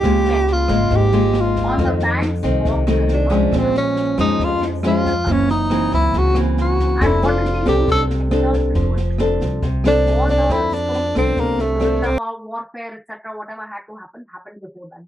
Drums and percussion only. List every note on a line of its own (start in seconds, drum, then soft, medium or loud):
0.03 kick medium
0.03 cross-stick medium
0.03 snare soft
0.25 snare soft
0.47 snare soft
0.68 kick soft
0.68 cross-stick medium
0.68 snare soft
0.90 kick soft
0.90 snare soft
1.12 snare soft
1.34 cross-stick medium
1.34 snare soft
1.56 kick soft
1.56 snare soft
1.78 kick medium
1.78 snare soft
2.00 snare soft
2.22 cross-stick medium
2.22 snare soft
2.43 kick soft
2.43 snare soft
2.65 kick medium
2.65 snare soft
2.87 cross-stick medium
2.87 snare soft
3.08 snare soft
3.31 kick soft
3.31 snare soft
3.52 kick medium
3.52 cross-stick medium
3.52 snare soft
3.74 snare soft
3.96 snare soft
4.18 kick soft
4.18 cross-stick medium
4.18 snare soft
4.40 kick medium
4.40 snare soft
4.62 snare soft
4.83 cross-stick medium
4.83 snare soft
5.05 kick soft
5.05 snare soft
5.27 kick medium
5.27 snare soft
5.48 snare soft
5.70 cross-stick medium
5.70 snare soft
5.92 kick soft
5.92 snare soft
6.13 kick medium
6.13 snare soft
6.35 cross-stick medium
6.35 snare soft
6.57 snare soft
6.79 kick soft
6.79 snare soft
7.01 kick medium
7.01 cross-stick medium
7.01 snare soft
7.23 snare soft
7.45 snare soft
7.66 kick soft
7.66 cross-stick medium
7.66 snare soft
7.88 kick medium
7.88 snare soft
8.10 snare soft
8.31 cross-stick medium
8.31 snare soft
8.53 kick soft
8.53 snare soft
8.74 kick medium
8.74 snare soft
8.97 snare soft
9.18 cross-stick medium
9.18 snare soft
9.40 kick soft
9.40 snare soft
9.62 kick medium
9.62 snare soft
9.84 cross-stick medium
9.84 snare soft
10.06 snare soft
10.28 kick soft
10.28 snare soft
10.49 kick medium
10.49 cross-stick soft
10.49 snare soft
10.72 snare soft
10.93 snare soft
11.15 kick soft
11.15 cross-stick soft
11.15 snare soft
11.37 kick soft
11.37 snare soft
11.59 snare soft
11.81 cross-stick medium
11.81 snare soft
12.02 kick soft
12.02 snare soft